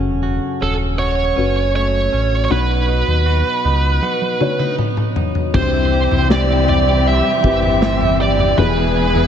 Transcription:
Already playing: F#2 C#3 C#4 F#4 A4
0.05 E1
0.23 F#4
0.61 D#1 C#4 A4
0.99 F#4 C#5
1.36 F#1 C#4 F#4 B4
1.75 A3 C#5
2.13 A1 C#4
2.45 C#5
2.50 B1 B2 F#3 D#4 F#4 B4
2.88 D#4
3.08 D#2
3.26 F#4
3.65 C#2 D#4
4.02 F#4, high tom
4.21 high tom
4.40 C#4 D#4 F#4 C#5, mid tom
4.59 D#4, mid tom
4.78 B3, mid tom
4.97 mid tom
5.16 D#4, floor tom
5.35 floor tom
5.54 C2 G2 C3 E3 G3 C4 E4 G4 C5, kick, floor tom, crash
5.74 E4
5.92 G4
6.11 C2 E4, floor tom
6.30 C4 E4 G4 C5 D5, snare
6.49 E4
6.68 G4 D5, floor tom
6.87 E4
7.06 C3 E5
7.25 E4
7.43 G1 C4 E4 G4 B4, kick
7.63 E4, floor tom
7.82 C4, snare
8.01 E4, floor tom
8.20 G4 D5
8.39 E4, floor tom
8.56 E1 B2 E3 G#3 B3 E4 G#4 B4, floor tom
8.77 E4
8.96 G#4
9.15 E4, floor tom

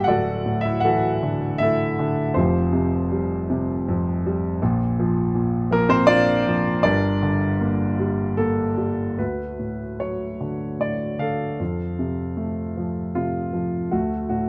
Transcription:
Already playing: A#3
0.04 D1 D2 F#4 F#5
0.08 A4 D5
0.46 A2
0.61 E5
0.65 E4
0.80 F#5
0.84 E3 F#4 A4
1.23 D3
1.58 A3 E4 E5
1.63 A4
1.99 D3
2.34 F1 F2 C4 F4 G4 C5
2.73 C3
3.12 G3
3.50 C3
3.88 F2
4.26 G3
4.62 A#1 A#2
5.00 F3
5.35 A#2
5.71 F3 A#3 A#4
5.89 C4 C5
6.07 A#2 D4 F4 D5
6.47 F3
6.83 G1 G2 D4 G4 A#4 D5
7.23 D3
7.61 A#3
8.00 G3
8.37 A#3 A4
8.78 G3
9.18 D2 F#4 B4
9.59 A2
9.99 F#3 C#5
10.41 D3
10.79 A2 D5
11.19 D3 A4 F5
11.60 F2
11.99 C3
12.37 A3
12.77 F3
13.15 C3 F4
13.53 F3
13.91 D2 A3 F#4
14.29 A2 F#4

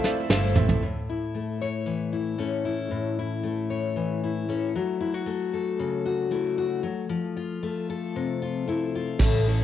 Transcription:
Already playing: F1 F2 A3 E4 F4 C5 E5
0.04 A3 C4 E4 F4 A4 C5 D5, snare, shaker
0.17 shaker
0.29 G1 F3 A3 C4 E4 F4 A4 C5 E5, snare, shaker
0.43 shaker
0.55 A1 A3 C4 E4 F4 A4 C5 E5, mid tom, shaker
0.69 floor tom
0.82 A2
1.09 E4
1.35 A3
1.61 C#5
1.86 E3
2.13 E4
2.38 A3 C#4
2.65 E4
2.91 A2
3.19 E4
3.43 A3
3.70 C#5
3.96 E3
4.24 E4
4.49 A3 C#4
4.75 F#3
5.01 E4
5.14 F#4
5.26 A3
5.53 A4
5.79 C#3
6.05 F#4
6.31 A3 E4
6.58 F#4
6.83 F#3
7.09 F3
7.37 F4
7.63 A3
7.90 A4
8.16 C3
8.42 F4
8.68 A3 E4
8.95 F4
9.19 A1 A2 E3 A3 C#4 E4 A4, kick, snare, crash
9.46 A3 C#4 E4 A4

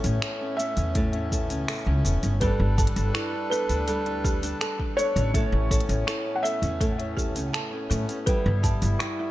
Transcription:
Already playing: A2 A3 B3 C#4 A4 C#5
0.04 A1 C#4, closed hi-hat, shaker
0.22 A4, finger snap, closed hi-hat, shaker
0.41 C#4
0.57 B3 E5, shaker
0.77 E2 C#4, closed hi-hat, shaker
0.95 A2 A4, kick, closed hi-hat, shaker
1.13 C#4, closed hi-hat
1.32 A4, kick, shaker
1.50 C#2 C#4, closed hi-hat, shaker
1.68 A4, finger snap, closed hi-hat, shaker
1.72 shaker
1.75 shaker
1.78 shaker
1.81 shaker
1.86 C#2 C#4
2.05 E1 B3, closed hi-hat, shaker
2.23 G1 C#4, closed hi-hat, shaker
2.40 G3 D4 A4 B4, kick, closed hi-hat, shaker
2.60 G1 D4
2.78 A4 A5, kick, closed hi-hat, shaker
2.87 closed hi-hat
2.96 G1 D4, closed hi-hat, shaker
3.14 E4 A4, finger snap, closed hi-hat, shaker
3.33 D4
3.50 B3 A4 B4, shaker
3.69 D2 D4, closed hi-hat, shaker
3.88 G3 A4, closed hi-hat, shaker
4.06 D4, closed hi-hat
4.24 G4 A4, kick, shaker
4.43 D4, closed hi-hat, shaker
4.61 A4 A5, finger snap, closed hi-hat, shaker
4.79 D4, kick
4.97 B3 A4 C#5, shaker
5.16 A1 D4, closed hi-hat, shaker
5.34 A2 A3 B3 C#4 A4 E5, kick, closed hi-hat, shaker
5.52 A1 C#4
5.71 A4 C#5, kick, closed hi-hat, shaker
5.80 closed hi-hat
5.89 A1 C#4, closed hi-hat, shaker
6.07 E4 A4, finger snap, closed hi-hat, shaker
6.26 C#4
6.36 F#5
6.43 B3 A4 E5, shaker
6.62 E2 C#4, closed hi-hat, shaker
6.80 A2 A4, kick, closed hi-hat, shaker
6.99 C#4, closed hi-hat
7.17 G4 A4, kick, shaker
7.35 C#2 C#4, closed hi-hat, shaker
7.53 A4 A5, finger snap, closed hi-hat, shaker
7.73 C#4
7.90 A2 B3 A4, closed hi-hat, shaker
8.09 C#4, closed hi-hat, shaker
8.26 G3 B3 E4 G4 A4 B4, kick, closed hi-hat, shaker
8.46 G1 E4
8.63 G4 A5, kick, closed hi-hat, shaker
8.82 G1 E4, closed hi-hat, shaker
8.99 E4 G4, finger snap, closed hi-hat, shaker
9.20 E4

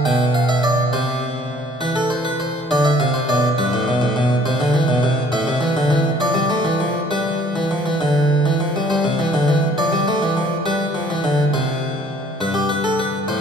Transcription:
0.05 B2 G5
0.34 F5
0.49 E5
0.63 D5
0.93 C3 C5
1.81 E3 B4
1.96 A4
2.10 C5
2.25 B4
2.40 C5
2.71 D3 D5
2.85 E5
3.00 C3 F5
3.14 C5
3.29 B2 D5
3.58 G2 B4
3.73 A2
3.88 B2
4.01 A2
4.16 B2
4.46 C3 C5
4.60 D3
4.74 E3
4.88 B2
5.03 C3
5.32 A2 E5
5.47 C3
5.61 E3
5.77 D3
5.90 E3
6.20 F3 D5
6.34 G3
6.50 A3
6.65 E3
6.80 F3
7.11 G3 B4
7.56 E3
7.71 F3
7.86 E3
8.01 D3
8.46 E3
8.60 F3
8.76 G3
8.90 G3 C5
9.04 C3
9.19 E3
9.34 D3
9.48 E3
9.78 F3 D5
9.92 G3
10.08 A3
10.22 E3
10.37 F3
10.66 G3 B4
10.95 F3
11.10 E3
11.24 D3
11.54 C3 C5
12.41 G2 B4
12.54 G4
12.69 B4
12.84 A4
12.99 B4
13.28 A2 C5

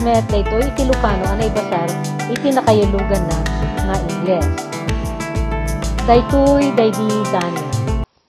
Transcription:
Already playing: C3 G3 A3 C4 D4 E4 G4 B4
0.14 A2, open hi-hat, cabasa
0.29 A1 D3 A3, kick, open hi-hat, cabasa
0.45 A4, darbuka tek
0.61 G3, darbuka ka, cabasa, low woodblock
0.77 A1, open hi-hat, darbuka tek, cabasa
0.92 B3, finger snap, open hi-hat, darbuka ka, cabasa
1.09 A3, darbuka tek, darbuka dum
1.24 A1 D4, kick, cabasa
1.40 A1, open hi-hat, darbuka ka, darbuka tek, darbuka dum, cabasa, low woodblock
1.55 G3, open hi-hat, cabasa
1.72 G3, darbuka tek
1.88 B3, cabasa
2.04 open hi-hat, cabasa
2.19 G4, open hi-hat, cabasa, low woodblock
2.36 finger snap
2.52 cabasa
2.67 A2, open hi-hat, cabasa
2.82 A1 A3, kick, open hi-hat, cabasa
2.99 A4, darbuka tek, low woodblock
3.14 darbuka ka, cabasa
3.30 A1, open hi-hat, darbuka tek, cabasa
3.46 B3, finger snap, open hi-hat, darbuka ka, cabasa
3.62 A3, darbuka tek, darbuka dum
3.77 A1 D4, kick, cabasa, low woodblock
3.93 A1, open hi-hat, darbuka ka, darbuka tek, darbuka dum, cabasa
4.09 G3, open hi-hat, cabasa
4.26 G3
4.40 E2 E4, darbuka ka, cabasa
4.58 open hi-hat, cabasa, low woodblock
4.72 E3, open hi-hat, cabasa
4.87 A1 A3, finger snap, kick, darbuka dum
5.03 kick, darbuka ka, cabasa
5.20 E4, open hi-hat, cabasa
5.35 A1 C3 A3, kick, open hi-hat, cabasa
5.51 A4, darbuka tek
5.59 A3
5.66 darbuka ka, cabasa
5.82 A1, open hi-hat, darbuka tek, cabasa
5.98 C4, finger snap, open hi-hat, darbuka ka, cabasa, low woodblock
6.14 A3, darbuka tek, darbuka dum
6.29 A1 D4, kick, cabasa
6.46 A1, open hi-hat, darbuka ka, darbuka tek, darbuka dum, cabasa
6.61 G3, open hi-hat, cabasa
6.77 G3, darbuka tek, low woodblock
6.93 C4, cabasa
7.09 C4, open hi-hat, cabasa
7.15 E4
7.24 G4, open hi-hat, cabasa
7.41 finger snap
7.56 cabasa, low woodblock
7.61 B4
7.72 A2, open hi-hat, cabasa
7.87 A1 A3, kick, open hi-hat, cabasa

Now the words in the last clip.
met da ito iti Lucano anay basar iti nakayulugan na nga Ingles. Daytoy daydi Danio.